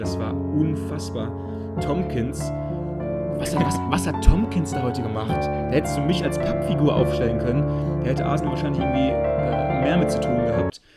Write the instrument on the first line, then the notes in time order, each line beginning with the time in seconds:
grand piano
0.02 F#2 A4 D#5
0.30 C#3
0.59 A3
0.89 C#4
1.19 C#3
1.46 A3
1.77 D2 A4 F5
2.06 A2
2.39 D3 E5
2.69 F3
3.00 A2 D5
3.29 D3
3.56 F#2 F#5 B5
3.88 C#3
4.14 A3 A5
4.43 C#4
4.71 C#3 F#5
5.02 A3
5.29 D2 D5 G5
5.58 A2
5.84 D3 F5
6.14 F3
6.28 D5
6.40 A2 E5
6.69 D3
6.96 D2 F4 D5
7.25 A2
7.55 D3
7.86 F3
8.16 A2 F5
8.46 D3 A5
8.78 D2 D5 G5
8.94 D5 F5
9.09 A2 A#4 D5
9.24 C5 E5
9.38 D3 D5 F5
9.52 E5 G5
9.68 F3 D5 F5
9.82 C5 E5
9.95 A3 A4 D5
10.09 C5 E5
10.23 F3 D5 F5
10.38 A#4 D5
10.52 F#2 A4 C#5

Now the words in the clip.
Das war unfassbar. Tompkins, was hat, was, was hat Tompkins da heute gemacht? Da hättest du mich als Pappfigur aufstellen können. Da hätte Arsenal wahrscheinlich irgendwie äh, mehr mit zu tun gehabt.